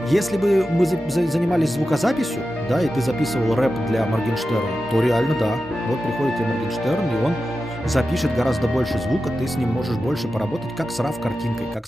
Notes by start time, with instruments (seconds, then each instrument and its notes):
Already playing: double bass section A#1, cello section A#2, grand piano F3 D4 A#4 D5, viola section A#3, violin section F4 A4, flute D5
0.02 grand piano A#4
0.39 viola section A#3, violin section D4, grand piano D5, flute F5
0.75 grand piano A#4
0.95 flute D#5
1.12 grand piano D4
1.22 flute D5
1.48 double bass section A#1, grand piano A#2, cello section A#2, violin section D#4 G4, flute D#5
1.85 grand piano D#4
2.04 flute D5
2.21 grand piano A#4
2.31 flute F5
2.56 viola section G3, violin section D#4, grand piano D#5, flute D#5
2.85 flute G5
2.92 grand piano A#4
3.11 flute F5
3.26 grand piano D#4
3.62 grand piano A#3, violin section D#4, flute G5
3.97 grand piano D#4
4.16 flute A5
4.31 grand piano A#4
4.42 flute C6
4.67 grand piano D#5, flute A#5
5.00 grand piano A#4
5.36 grand piano D#4
5.71 double bass section A#1, grand piano A#2, cello section A#2, viola section F3, violin section D4 F4, flute A5
6.06 grand piano D4
6.24 violin section D4
6.42 grand piano A#4
6.77 grand piano D5, flute G5
7.12 grand piano A#4
7.48 grand piano D4
7.58 flute F5
7.83 grand piano D#2, double bass section D#2, cello section D#2, viola section G3, violin section D#4 G4, flute D#5
8.19 grand piano C4
8.39 violin section C4
8.55 grand piano G4 C5
8.91 double bass section F1, grand piano F2, cello section F2, viola section A3, violin section C4 F#4
9.27 grand piano C4
9.47 flute F#5
9.63 grand piano F#4 A4
9.75 flute A5
10.03 double bass section A#1, grand piano A#2, cello section A#2, viola section A#3, violin section D4 F4, flute A#5
10.42 grand piano D4
10.80 grand piano A#4
11.19 violin section G4, grand piano D5
11.58 grand piano A#4